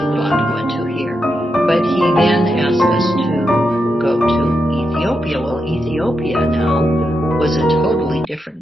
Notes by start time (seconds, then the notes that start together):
Already playing: G2 D3 A#3 G4 A#4 D5 G5 A#5 D6 G6
0.00 D4
0.17 G4
0.30 A2 F5 C6 F6
0.48 A3
0.63 C4
0.79 F4
1.10 A3
1.22 C4 D#5 D#6
1.40 F4
1.54 F3 D5 D6
1.72 A3
1.87 C4
2.01 F4 C5 C6
2.16 G#2 G#4 F5 G#5
2.35 F3
2.51 B3
2.68 F4
2.80 A2 C5 A5 C6
2.99 F#3
3.15 C4
3.32 D#4
3.47 A#2 D5 A#5 D6
3.69 A#3
3.86 G#4
4.04 F4
4.21 D#2 D5 A#5 D6
4.42 D#3
4.60 A#3
4.78 F#4
4.94 D#5 A#5 D#6
5.16 D#3
5.35 A#3
5.50 F#4
5.70 A#2
5.87 D#3
6.05 A#3
6.22 F#4
6.35 D#2 D#5 D#6
6.59 D#3 A#3 F#4
6.67 C#5 C#6
6.80 D#3 A#3 F#4
7.01 D#3 A#3 F#4
7.22 D#3 A#3 F#4
7.31 B4 B5
7.43 D#3 A#3 F#4
7.61 D#3 A#3 F#4 A#4 A#5
7.83 D#3 A#3 F#4
8.05 D#3 A#3 F#4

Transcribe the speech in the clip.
long to go into here. But he then asked us to go to Ethiopia. Well, Ethiopia now was a totally different